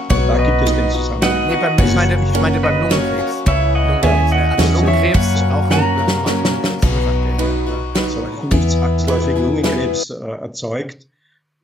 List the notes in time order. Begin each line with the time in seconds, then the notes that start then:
Already playing: C#4
0.10 B1 B2 F#3 B3 D#4 F#4 C#5, kick, ride
0.39 B4 D#5
0.65 F#3 B3 D#4 F#4 B4 D#5, ride
0.94 B3 D#4 F#4
1.22 F#3 B3 D#4 F#4 B4 D#5 F#5, snare, ride
1.49 B3 D#4 F#4 D#5 F#5
1.78 F#1 F#2 C#3 F#3 A#3 C#4 F#4 C#5 F#5, kick, ride
2.34 F#3 A#3 C#4 F#4 A#4 C#5, ride
2.63 B4 D#5
2.90 F#3 A#3 C#4 F#4 A#4 C#5, snare, ride
3.18 F#3 A#3 C#4 F#4
3.46 C#2 C#3 E3 C#4 E4 G#4 C#5 E5, kick, ride
3.75 D#5 F#5
4.02 D#2 C#4 E4 G#4 C#5 E5 G#5, ride
4.32 D#5 F#5
4.58 E2 E3 C#4 E4 G#4 C#5, snare, ride
4.86 C#4 E4 G#4 C#5 E5
5.14 F#2 C#3 F#3 A#3 C#4 A#4 C#5 F#5, kick, ride
5.70 F#3 A#3 C#4 F#4 A#4 C#5 F#5 A#5, snare
5.98 F#3 A#3 C#4 A#4
6.08 snare
6.26 F#3 A#3 C#4 F#4 A#4 C#5, snare
6.45 snare
6.64 snare
6.82 B1 B2 F#3 B3 D#4 F#4, kick, crash
7.38 F#3 B3 D#4 F#4 B4, ride
7.66 B3 D#4 F#4
7.95 F#3 B3 D#4 F#4 B4, snare, ride
8.51 E2 E3 B3 E4 G#4, kick, ride
9.07 E3 B3 E4 G#4 B4, ride
9.35 B3 E4 G#4
9.63 E3 B3 E4 G#4 B4, snare, ride